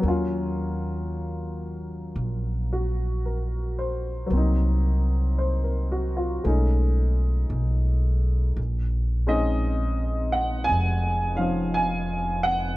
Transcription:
0.00 2.13 D#2 medium
0.00 4.25 F#3 medium
0.00 4.29 A#3 soft
0.05 4.32 C#4 soft
0.05 4.33 F4 medium
2.16 4.26 A#1 medium
2.73 3.48 F#4 soft
3.26 4.10 A#4 soft
3.79 4.54 C5 soft
4.26 6.40 C2 medium
4.26 6.42 F#3 soft
4.31 6.44 A#3 soft
4.31 6.45 C4 soft
4.37 6.46 D#4 medium
5.38 5.87 C5 soft
5.64 6.09 A#4 soft
5.92 6.25 F#4 soft
6.17 6.54 F4 soft
6.43 7.47 B1 medium
6.43 8.57 G#3 soft
6.43 8.57 A3 soft
6.43 8.58 C#4 soft
6.43 8.58 D#4 medium
7.50 8.53 B1 medium
8.57 10.64 A#1 medium
9.27 12.76 G#3 soft
9.27 12.76 C4 soft
9.27 11.34 C#4 soft
9.27 11.36 D#4 medium
9.27 10.30 D#5 medium
10.32 10.66 F#5 medium
10.64 11.32 G#5 medium
10.69 12.76 F1 medium
11.35 12.76 F3 soft
11.35 12.76 C#4 soft
11.35 12.76 D#4 soft
11.35 11.75 F5 medium
11.74 12.40 G#5 medium
12.43 12.76 F#5 medium

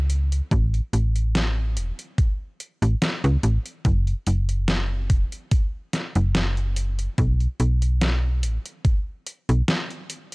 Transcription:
0.00 0.41 C#2 medium
0.10 closed hi-hat medium
0.32 closed hi-hat medium
0.51 0.80 A1 loud
0.51 kick loud
0.51 closed hi-hat medium
0.74 closed hi-hat soft
0.93 1.78 A1 medium
0.93 closed hi-hat medium
1.16 closed hi-hat soft
1.35 snare loud
1.35 closed hi-hat medium
1.76 1.92 E1 medium
1.76 closed hi-hat medium
1.99 closed hi-hat medium
2.18 kick loud
2.18 closed hi-hat medium
2.60 closed hi-hat medium
2.82 2.95 A1 medium
2.82 closed hi-hat medium
3.02 snare loud
3.02 closed hi-hat medium
3.24 3.37 C#2 loud
3.24 closed hi-hat soft
3.43 3.58 A1 medium
3.43 closed hi-hat medium
3.66 closed hi-hat soft
3.85 4.14 F#1 loud
3.85 kick loud
3.85 closed hi-hat medium
4.07 closed hi-hat soft
4.27 5.11 F#1 medium
4.27 closed hi-hat medium
4.49 closed hi-hat soft
4.68 snare loud
4.68 closed hi-hat medium
5.10 5.25 E1 medium
5.10 kick loud
5.10 closed hi-hat medium
5.32 closed hi-hat medium
5.51 kick loud
5.51 closed hi-hat medium
5.93 snare medium
5.93 closed hi-hat medium
6.15 7.08 F#1 medium
6.15 closed hi-hat soft
6.35 snare loud
6.35 closed hi-hat medium
6.57 closed hi-hat soft
6.76 closed hi-hat medium
6.99 closed hi-hat soft
7.18 7.47 B1 loud
7.18 kick loud
7.18 closed hi-hat medium
7.40 closed hi-hat soft
7.60 8.45 B1 medium
7.60 closed hi-hat medium
7.82 closed hi-hat soft
8.01 snare loud
8.01 closed hi-hat medium
8.43 8.58 A1 medium
8.43 closed hi-hat medium
8.66 closed hi-hat medium
8.85 kick loud
8.85 closed hi-hat medium
9.27 closed hi-hat medium
9.49 9.62 B1 medium
9.49 closed hi-hat soft
9.68 snare loud
9.68 closed hi-hat medium
9.90 closed hi-hat soft
10.10 closed hi-hat medium

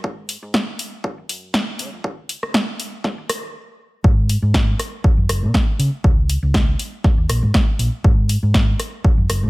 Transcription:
0.04 0.35 G#2 loud
0.04 kick loud
0.29 open hi-hat loud
0.42 0.73 G#2 loud
0.54 kick loud
0.54 snare loud
0.79 open hi-hat medium
1.04 kick loud
1.18 1.25 F#2 medium
1.29 1.60 F#2 loud
1.29 open hi-hat loud
1.54 kick loud
1.54 snare loud
1.68 1.81 F#1 loud
1.79 1.88 C#3 medium
1.79 open hi-hat medium
1.93 2.00 F2 loud
2.04 kick loud
2.29 open hi-hat loud
2.43 2.73 C#2 loud
2.43 cross-stick medium
2.54 kick loud
2.54 snare loud
2.80 open hi-hat medium
3.04 kick loud
3.04 snare soft
3.18 3.25 D#2 medium
3.29 3.54 D#2 medium
3.29 cross-stick medium
3.29 open hi-hat loud
4.04 4.35 G#2 loud
4.04 kick loud
4.29 open hi-hat loud
4.42 4.73 G#2 loud
4.54 kick loud
4.54 snare loud
4.79 cross-stick medium
4.79 open hi-hat medium
5.04 muted fingered electric bass stroke soft
5.04 kick loud
5.17 5.25 F#2 medium
5.29 5.44 F#1 loud
5.29 cross-stick medium
5.29 open hi-hat loud
5.43 5.50 A#2 medium
5.54 kick loud
5.54 snare loud
5.79 5.88 C#3 medium
5.79 open hi-hat medium
6.04 6.35 C#2 loud
6.04 kick loud
6.29 open hi-hat loud
6.43 6.73 C#2 loud
6.54 kick loud
6.54 snare loud
6.79 open hi-hat loud
7.04 kick loud
7.04 snare soft
7.18 7.25 D#2 medium
7.29 7.44 A#1 loud
7.29 cross-stick medium
7.29 open hi-hat loud
7.42 7.50 G#2 medium
7.54 kick loud
7.54 snare loud
7.79 7.88 A#1 medium
7.79 open hi-hat loud
8.04 8.35 G#2 loud
8.04 kick loud
8.29 open hi-hat loud
8.43 8.73 G#2 loud
8.54 kick loud
8.54 snare loud
8.80 cross-stick medium
8.80 open hi-hat loud
9.04 muted fingered electric bass stroke soft
9.04 kick loud
9.18 9.25 F#2 medium
9.29 9.44 F#1 loud
9.29 cross-stick medium
9.29 open hi-hat loud
9.43 9.49 A#2 medium

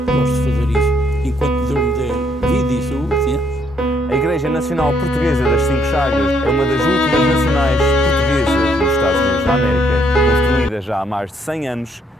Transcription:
0.08 2.39 C#2 medium
0.08 0.59 B3 medium
0.75 1.26 G#4 medium
1.41 1.67 B3 medium
1.76 2.02 G#4 medium
2.09 2.35 B3 medium
2.42 4.73 C#2 medium
2.42 2.94 B3 medium
3.11 3.62 G#4 medium
3.78 4.04 B3 medium
4.12 4.37 G#4 medium
4.45 4.70 B3 medium
4.78 7.09 C#2 medium
4.78 5.30 B3 medium
4.78 5.46 B3 medium
5.45 6.47 C#4 loud
5.45 5.96 G#4 medium
6.12 6.38 C#4 medium
6.46 7.49 D#4 loud
6.46 6.72 G#4 medium
6.79 7.05 B3 medium
7.13 9.43 C#2 medium
7.13 7.64 B3 loud
7.47 8.47 C#4 loud
7.80 8.31 G#4 medium
8.46 8.72 C#4 medium
8.46 8.82 E4 loud
8.80 9.48 C#4 loud
8.80 9.06 G#4 medium
9.14 9.40 B3 medium
9.46 10.69 C#2 medium
9.46 10.69 B3 loud
9.46 9.99 B3 loud
10.15 10.66 G#4 medium

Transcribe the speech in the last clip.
Gosto de fazer isso. Enquanto Deus me der vida e saúde. Yeah. A Igreja Nacional Portuguesa das Cinco Chagas é uma das últimas nacionais portuguesas nos Estados Unidos da América. Construída já há mais de 100 anos,